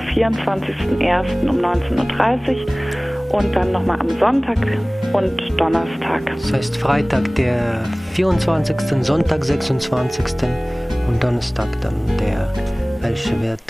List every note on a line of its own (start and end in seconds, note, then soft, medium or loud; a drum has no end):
0.00 0.77 D3 medium
0.00 0.29 F3 medium
0.00 0.29 B3 medium
0.00 0.30 E4 medium
0.10 0.76 D2 medium
0.10 closed hi-hat soft
0.32 0.64 F3 medium
0.32 0.65 B3 medium
0.32 0.65 E4 medium
0.32 cross-stick medium
0.32 closed hi-hat soft
0.56 kick soft
0.56 closed hi-hat soft
0.79 1.47 F#1 medium
0.79 1.71 F#3 medium
0.79 1.23 A#3 medium
0.79 1.23 F4 medium
0.79 1.23 G#4 medium
0.79 1.06 G#4 loud
0.79 kick medium
0.79 closed hi-hat medium
1.04 1.55 C5 loud
1.04 closed hi-hat soft
1.27 1.74 A#3 medium
1.27 1.74 F4 medium
1.27 1.74 G#4 medium
1.27 cross-stick medium
1.27 closed hi-hat soft
1.51 1.72 C#2 medium
1.51 2.22 A#4 medium
1.51 kick soft
1.51 closed hi-hat soft
1.74 1.96 C#2 loud
1.74 2.66 C#3 medium
1.74 kick medium
1.74 closed hi-hat medium
1.97 2.64 C#2 medium
1.97 2.64 A#3 medium
1.97 2.64 F4 medium
1.97 2.64 G#4 medium
1.97 cross-stick medium
1.97 closed hi-hat soft
2.22 closed hi-hat soft
2.45 2.96 G#4 medium
2.45 kick soft
2.45 closed hi-hat soft
2.68 3.34 C#2 medium
2.68 3.59 C#3 medium
2.68 3.14 B3 medium
2.68 3.14 E4 medium
2.68 3.15 G#4 medium
2.68 kick medium
2.68 cross-stick medium
2.68 closed hi-hat medium
2.92 3.40 B4 loud
2.92 closed hi-hat soft
3.16 closed hi-hat soft
3.38 3.60 C#2 medium
3.38 4.05 A#3 medium
3.38 4.06 E4 medium
3.38 4.06 G#4 medium
3.38 4.30 A#4 medium
3.38 kick soft
3.38 cross-stick medium
3.38 closed hi-hat soft
3.62 3.84 F#2 medium
3.62 4.53 F#3 medium
3.62 kick medium
3.62 closed hi-hat medium
3.85 4.52 C#2 medium
3.85 closed hi-hat soft
4.09 4.54 A#3 medium
4.09 4.54 E4 medium
4.09 4.54 G#4 medium
4.09 cross-stick medium
4.09 closed hi-hat soft
4.32 kick soft
4.32 closed hi-hat soft
4.56 5.47 G#2 medium
4.56 5.22 G#2 medium
4.56 4.86 F3 medium
4.56 4.86 A#3 medium
4.56 4.86 C4 medium
4.56 kick medium
4.56 closed hi-hat medium
4.60 4.85 G#4 medium
4.79 closed hi-hat soft
4.83 5.30 C5 medium
5.02 5.69 F3 medium
5.02 5.69 A#3 medium
5.02 5.69 C4 medium
5.02 cross-stick medium
5.02 closed hi-hat soft
5.26 5.48 D#2 medium
5.26 5.52 A#4 medium
5.26 kick soft
5.26 closed hi-hat soft
5.49 5.71 D#2 medium
5.49 6.41 D#3 medium
5.49 5.96 G#4 medium
5.49 kick medium
5.49 closed hi-hat soft
5.73 6.39 D#2 medium
5.73 6.40 F3 medium
5.73 6.40 A#3 medium
5.73 6.40 C4 medium
5.73 cross-stick medium
5.73 closed hi-hat soft
5.96 6.45 G4 medium
5.96 closed hi-hat soft
6.20 kick soft
6.20 closed hi-hat soft
6.43 7.10 A#1 medium
6.43 7.35 A#2 medium
6.43 6.86 G#3 medium
6.43 6.86 C4 medium
6.43 6.87 D4 medium
6.43 6.70 G#4 medium
6.43 kick medium
6.43 cross-stick medium
6.43 closed hi-hat medium
6.67 7.61 A#4 medium
6.67 closed hi-hat soft
6.91 7.05 G#3 medium
6.91 7.05 C4 medium
6.91 7.05 D4 medium
6.91 closed hi-hat soft
7.14 7.36 F2 medium
7.14 7.80 G#3 medium
7.14 7.81 C4 medium
7.14 7.81 D4 medium
7.14 kick soft
7.14 cross-stick medium
7.14 closed hi-hat soft
7.37 7.59 F2 medium
7.37 8.29 F3 medium
7.37 kick medium
7.37 closed hi-hat medium
7.60 8.27 F2 medium
7.60 closed hi-hat soft
7.84 8.16 G#3 medium
7.84 8.16 C4 medium
7.84 8.16 D4 medium
7.84 cross-stick medium
7.84 closed hi-hat soft
8.07 kick soft
8.07 closed hi-hat soft
8.30 8.98 A1 loud
8.30 9.23 A2 medium
8.30 8.74 G3 medium
8.30 8.74 C4 medium
8.30 8.75 E4 medium
8.30 8.57 C5 medium
8.30 kick medium
8.30 closed hi-hat medium
8.54 9.01 D5 loud
8.54 closed hi-hat soft
8.78 9.25 G3 medium
8.78 9.25 C4 medium
8.78 9.25 E4 medium
8.78 cross-stick medium
8.78 closed hi-hat soft
9.02 9.24 E2 medium
9.02 9.28 C5 loud
9.02 kick soft
9.02 closed hi-hat soft
9.25 9.47 E2 medium
9.25 10.17 E3 medium
9.25 9.74 A#4 loud
9.25 kick medium
9.25 closed hi-hat medium
9.49 10.15 E2 medium
9.49 9.92 G3 medium
9.49 9.92 C4 medium
9.49 9.92 E4 medium
9.49 cross-stick medium
9.49 closed hi-hat soft
9.72 10.21 A4 medium
9.72 closed hi-hat soft
9.96 10.39 D4 medium
9.96 10.39 F#4 medium
9.96 10.39 G#4 medium
9.96 kick soft
9.96 closed hi-hat soft
10.19 10.86 E1 medium
10.19 11.11 E3 medium
10.19 10.42 A#4 medium
10.19 kick medium
10.19 cross-stick medium
10.19 closed hi-hat soft
10.42 10.86 D4 medium
10.42 10.86 F#4 medium
10.42 10.86 G#4 medium
10.42 11.33 B4 medium
10.42 closed hi-hat soft
10.66 closed hi-hat soft
10.90 11.12 B1 medium
10.90 11.57 D4 medium
10.90 11.57 F#4 medium
10.90 11.57 G#4 medium
10.90 kick soft
10.90 cross-stick medium
10.90 closed hi-hat soft
11.13 11.35 B1 medium
11.13 12.05 B2 medium
11.13 kick medium
11.13 closed hi-hat medium
11.36 12.03 B1 medium
11.36 closed hi-hat soft
11.60 12.04 D4 soft
11.60 12.04 F#4 medium
11.60 12.04 G#4 medium
11.60 cross-stick medium
11.60 closed hi-hat soft
11.84 kick soft
11.84 closed hi-hat soft
12.07 12.74 F#1 medium
12.07 13.00 F#3 medium
12.07 12.38 A#3 medium
12.07 12.38 F4 medium
12.07 12.38 G#4 medium
12.07 12.32 A#4 medium
12.07 kick medium
12.07 closed hi-hat medium
12.30 12.76 C#5 medium
12.30 closed hi-hat soft
12.54 13.02 A#3 medium
12.54 13.02 F4 medium
12.54 13.02 G#4 medium
12.54 cross-stick medium
12.54 closed hi-hat soft
12.77 12.99 C#2 medium
12.77 12.99 C5 medium
12.77 kick soft
12.77 closed hi-hat soft
13.01 13.23 C#2 medium
13.01 13.42 C#3 medium
13.01 13.42 A#4 medium
13.01 kick medium
13.01 closed hi-hat medium
13.24 13.42 C#2 medium
13.24 13.42 A#3 medium
13.24 13.42 F4 medium
13.24 13.42 G#4 medium
13.24 cross-stick medium
13.24 closed hi-hat soft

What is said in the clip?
24.01. um 19.30 Uhr und dann nochmal am Sonntag und Donnerstag. Das heißt Freitag der 24., Sonntag 26. und Donnerstag dann der, welche wird